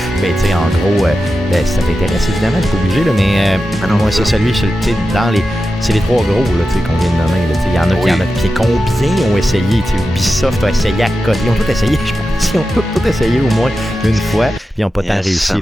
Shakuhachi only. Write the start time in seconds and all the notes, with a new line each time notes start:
Already playing: B4
0.18 C#5
0.72 D5
1.81 B4
2.09 A4
2.63 C#5
2.89 C#5
4.00 C#5
4.05 B4
4.27 G#4
4.38 A4
4.81 C#5
5.08 C#5
6.21 B4
6.47 A4
7.03 D5
7.27 D5
8.37 B4
8.63 A4
9.44 B4
10.54 B4
10.80 A4
11.33 D5
11.38 C#5
11.59 C#5
12.69 C#5
12.73 B4
12.95 A4
13.50 C#5
13.75 C#5